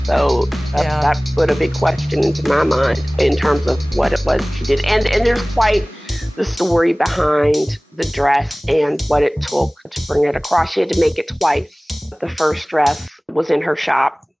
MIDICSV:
0, 0, Header, 1, 3, 480
1, 0, Start_track
1, 0, Tempo, 483871
1, 42, Time_signature, 4, 2, 24, 8
1, 12973, End_track
2, 0, Start_track
2, 0, Title_t, "Analog synth bass"
2, 0, Program_c, 0, 38
2, 0, Note_on_c, 0, 36, 85
2, 1938, Note_off_c, 0, 36, 0
2, 1961, Note_on_c, 0, 38, 86
2, 3858, Note_off_c, 0, 38, 0
2, 3882, Note_on_c, 0, 31, 87
2, 5778, Note_off_c, 0, 31, 0
2, 6041, Note_on_c, 0, 33, 91
2, 6117, Note_off_c, 0, 33, 0
2, 6164, Note_on_c, 0, 33, 79
2, 6236, Note_off_c, 0, 33, 0
2, 6404, Note_on_c, 0, 33, 74
2, 6476, Note_off_c, 0, 33, 0
2, 6645, Note_on_c, 0, 33, 78
2, 6717, Note_off_c, 0, 33, 0
2, 7001, Note_on_c, 0, 33, 91
2, 7077, Note_off_c, 0, 33, 0
2, 7124, Note_on_c, 0, 33, 76
2, 7196, Note_off_c, 0, 33, 0
2, 7364, Note_on_c, 0, 33, 75
2, 7436, Note_off_c, 0, 33, 0
2, 7604, Note_on_c, 0, 33, 79
2, 7676, Note_off_c, 0, 33, 0
2, 7961, Note_on_c, 0, 31, 92
2, 8037, Note_off_c, 0, 31, 0
2, 8084, Note_on_c, 0, 31, 79
2, 8156, Note_off_c, 0, 31, 0
2, 8324, Note_on_c, 0, 33, 75
2, 8396, Note_off_c, 0, 33, 0
2, 8564, Note_on_c, 0, 33, 79
2, 8636, Note_off_c, 0, 33, 0
2, 8922, Note_on_c, 0, 33, 90
2, 8997, Note_off_c, 0, 33, 0
2, 9044, Note_on_c, 0, 33, 79
2, 9116, Note_off_c, 0, 33, 0
2, 9285, Note_on_c, 0, 38, 74
2, 9357, Note_off_c, 0, 38, 0
2, 9524, Note_on_c, 0, 38, 79
2, 9596, Note_off_c, 0, 38, 0
2, 9881, Note_on_c, 0, 28, 90
2, 9957, Note_off_c, 0, 28, 0
2, 10005, Note_on_c, 0, 28, 80
2, 10077, Note_off_c, 0, 28, 0
2, 10245, Note_on_c, 0, 28, 77
2, 10317, Note_off_c, 0, 28, 0
2, 10484, Note_on_c, 0, 28, 81
2, 10557, Note_off_c, 0, 28, 0
2, 10841, Note_on_c, 0, 28, 91
2, 10917, Note_off_c, 0, 28, 0
2, 10965, Note_on_c, 0, 28, 77
2, 11037, Note_off_c, 0, 28, 0
2, 11204, Note_on_c, 0, 28, 76
2, 11276, Note_off_c, 0, 28, 0
2, 11444, Note_on_c, 0, 28, 82
2, 11516, Note_off_c, 0, 28, 0
2, 11802, Note_on_c, 0, 26, 95
2, 11877, Note_off_c, 0, 26, 0
2, 11924, Note_on_c, 0, 26, 82
2, 11996, Note_off_c, 0, 26, 0
2, 12164, Note_on_c, 0, 28, 75
2, 12237, Note_off_c, 0, 28, 0
2, 12404, Note_on_c, 0, 28, 82
2, 12476, Note_off_c, 0, 28, 0
2, 12761, Note_on_c, 0, 28, 93
2, 12837, Note_off_c, 0, 28, 0
2, 12884, Note_on_c, 0, 28, 80
2, 12957, Note_off_c, 0, 28, 0
2, 12973, End_track
3, 0, Start_track
3, 0, Title_t, "Drums"
3, 48, Note_on_c, 9, 54, 40
3, 147, Note_off_c, 9, 54, 0
3, 166, Note_on_c, 9, 38, 32
3, 171, Note_on_c, 9, 54, 28
3, 265, Note_off_c, 9, 38, 0
3, 270, Note_off_c, 9, 54, 0
3, 287, Note_on_c, 9, 54, 73
3, 387, Note_off_c, 9, 54, 0
3, 410, Note_on_c, 9, 54, 32
3, 510, Note_off_c, 9, 54, 0
3, 523, Note_on_c, 9, 38, 102
3, 527, Note_on_c, 9, 54, 42
3, 622, Note_off_c, 9, 38, 0
3, 627, Note_off_c, 9, 54, 0
3, 650, Note_on_c, 9, 54, 29
3, 750, Note_off_c, 9, 54, 0
3, 767, Note_on_c, 9, 54, 73
3, 867, Note_off_c, 9, 54, 0
3, 890, Note_on_c, 9, 54, 31
3, 990, Note_off_c, 9, 54, 0
3, 1007, Note_on_c, 9, 54, 41
3, 1107, Note_off_c, 9, 54, 0
3, 1130, Note_on_c, 9, 54, 29
3, 1230, Note_off_c, 9, 54, 0
3, 1247, Note_on_c, 9, 54, 73
3, 1347, Note_off_c, 9, 54, 0
3, 1371, Note_on_c, 9, 54, 31
3, 1470, Note_off_c, 9, 54, 0
3, 1483, Note_on_c, 9, 38, 104
3, 1488, Note_on_c, 9, 54, 41
3, 1582, Note_off_c, 9, 38, 0
3, 1587, Note_off_c, 9, 54, 0
3, 1611, Note_on_c, 9, 54, 29
3, 1710, Note_off_c, 9, 54, 0
3, 1727, Note_on_c, 9, 54, 72
3, 1827, Note_off_c, 9, 54, 0
3, 1851, Note_on_c, 9, 54, 31
3, 1950, Note_off_c, 9, 54, 0
3, 1968, Note_on_c, 9, 54, 43
3, 2067, Note_off_c, 9, 54, 0
3, 2091, Note_on_c, 9, 54, 30
3, 2190, Note_off_c, 9, 54, 0
3, 2208, Note_on_c, 9, 54, 75
3, 2307, Note_off_c, 9, 54, 0
3, 2331, Note_on_c, 9, 54, 33
3, 2430, Note_off_c, 9, 54, 0
3, 2443, Note_on_c, 9, 38, 108
3, 2448, Note_on_c, 9, 54, 43
3, 2542, Note_off_c, 9, 38, 0
3, 2547, Note_off_c, 9, 54, 0
3, 2571, Note_on_c, 9, 54, 31
3, 2670, Note_off_c, 9, 54, 0
3, 2688, Note_on_c, 9, 54, 74
3, 2787, Note_off_c, 9, 54, 0
3, 2811, Note_on_c, 9, 54, 31
3, 2910, Note_off_c, 9, 54, 0
3, 2928, Note_on_c, 9, 54, 43
3, 3027, Note_off_c, 9, 54, 0
3, 3051, Note_on_c, 9, 54, 30
3, 3150, Note_off_c, 9, 54, 0
3, 3168, Note_on_c, 9, 54, 75
3, 3267, Note_off_c, 9, 54, 0
3, 3291, Note_on_c, 9, 54, 32
3, 3390, Note_off_c, 9, 54, 0
3, 3403, Note_on_c, 9, 38, 109
3, 3408, Note_on_c, 9, 54, 44
3, 3502, Note_off_c, 9, 38, 0
3, 3507, Note_off_c, 9, 54, 0
3, 3531, Note_on_c, 9, 54, 31
3, 3630, Note_off_c, 9, 54, 0
3, 3648, Note_on_c, 9, 54, 72
3, 3747, Note_off_c, 9, 54, 0
3, 3771, Note_on_c, 9, 54, 33
3, 3870, Note_off_c, 9, 54, 0
3, 3888, Note_on_c, 9, 54, 41
3, 3987, Note_off_c, 9, 54, 0
3, 4006, Note_on_c, 9, 38, 35
3, 4010, Note_on_c, 9, 54, 30
3, 4105, Note_off_c, 9, 38, 0
3, 4110, Note_off_c, 9, 54, 0
3, 4127, Note_on_c, 9, 54, 77
3, 4227, Note_off_c, 9, 54, 0
3, 4250, Note_on_c, 9, 54, 33
3, 4350, Note_off_c, 9, 54, 0
3, 4363, Note_on_c, 9, 38, 112
3, 4368, Note_on_c, 9, 54, 43
3, 4462, Note_off_c, 9, 38, 0
3, 4467, Note_off_c, 9, 54, 0
3, 4491, Note_on_c, 9, 54, 31
3, 4590, Note_off_c, 9, 54, 0
3, 4607, Note_on_c, 9, 54, 77
3, 4707, Note_off_c, 9, 54, 0
3, 4731, Note_on_c, 9, 54, 32
3, 4830, Note_off_c, 9, 54, 0
3, 4848, Note_on_c, 9, 54, 42
3, 4947, Note_off_c, 9, 54, 0
3, 4970, Note_on_c, 9, 54, 31
3, 5070, Note_off_c, 9, 54, 0
3, 5087, Note_on_c, 9, 54, 78
3, 5187, Note_off_c, 9, 54, 0
3, 5210, Note_on_c, 9, 54, 33
3, 5309, Note_off_c, 9, 54, 0
3, 5323, Note_on_c, 9, 38, 111
3, 5328, Note_on_c, 9, 54, 43
3, 5422, Note_off_c, 9, 38, 0
3, 5427, Note_off_c, 9, 54, 0
3, 5451, Note_on_c, 9, 54, 31
3, 5550, Note_off_c, 9, 54, 0
3, 5567, Note_on_c, 9, 54, 76
3, 5667, Note_off_c, 9, 54, 0
3, 5691, Note_on_c, 9, 54, 33
3, 5790, Note_off_c, 9, 54, 0
3, 6041, Note_on_c, 9, 46, 98
3, 6140, Note_off_c, 9, 46, 0
3, 6521, Note_on_c, 9, 46, 88
3, 6621, Note_off_c, 9, 46, 0
3, 7001, Note_on_c, 9, 46, 98
3, 7100, Note_off_c, 9, 46, 0
3, 7481, Note_on_c, 9, 46, 85
3, 7580, Note_off_c, 9, 46, 0
3, 7961, Note_on_c, 9, 46, 105
3, 8060, Note_off_c, 9, 46, 0
3, 8441, Note_on_c, 9, 46, 89
3, 8540, Note_off_c, 9, 46, 0
3, 8921, Note_on_c, 9, 46, 105
3, 9020, Note_off_c, 9, 46, 0
3, 9401, Note_on_c, 9, 46, 89
3, 9500, Note_off_c, 9, 46, 0
3, 9881, Note_on_c, 9, 46, 105
3, 9980, Note_off_c, 9, 46, 0
3, 10361, Note_on_c, 9, 46, 92
3, 10460, Note_off_c, 9, 46, 0
3, 10841, Note_on_c, 9, 46, 106
3, 10940, Note_off_c, 9, 46, 0
3, 11321, Note_on_c, 9, 46, 92
3, 11420, Note_off_c, 9, 46, 0
3, 11801, Note_on_c, 9, 46, 105
3, 11901, Note_off_c, 9, 46, 0
3, 12281, Note_on_c, 9, 46, 92
3, 12380, Note_off_c, 9, 46, 0
3, 12761, Note_on_c, 9, 46, 109
3, 12860, Note_off_c, 9, 46, 0
3, 12973, End_track
0, 0, End_of_file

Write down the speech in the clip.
So yeah. that put a big question into my mind in terms of what it was she did. And and there's quite the story behind the dress and what it took to bring it across. She had to make it twice. The first dress was in her shop,